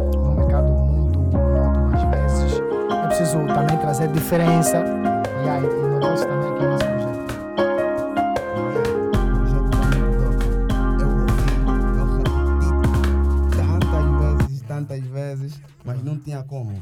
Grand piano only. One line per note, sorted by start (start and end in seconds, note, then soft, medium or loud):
0.00 0.35 C5 medium
0.37 0.54 C#5 medium
0.57 1.31 D#5 medium
1.35 1.51 C#5 medium
1.55 1.91 D#5 medium
1.93 2.10 F5 medium
2.13 2.49 C5 medium
2.52 2.68 A#4 medium
2.71 2.88 G#4 medium
2.91 3.07 F5 medium
3.10 3.47 D#5 medium
3.49 3.66 F5 medium
3.69 4.43 G5 medium
4.47 4.63 F5 medium
4.66 5.03 D#5 medium
5.05 5.21 F5 medium
5.24 5.61 C5 medium
5.63 5.80 A#4 medium
5.83 5.99 G#4 medium
6.03 6.19 C#5 medium
6.22 6.59 C5 medium
6.61 6.77 C#5 medium
6.80 7.54 D#5 medium
7.58 7.75 C#5 medium
7.78 8.14 D#5 medium
8.17 8.33 F5 medium
8.36 8.73 C5 medium
8.75 8.92 A#4 medium
8.95 9.11 G#4 medium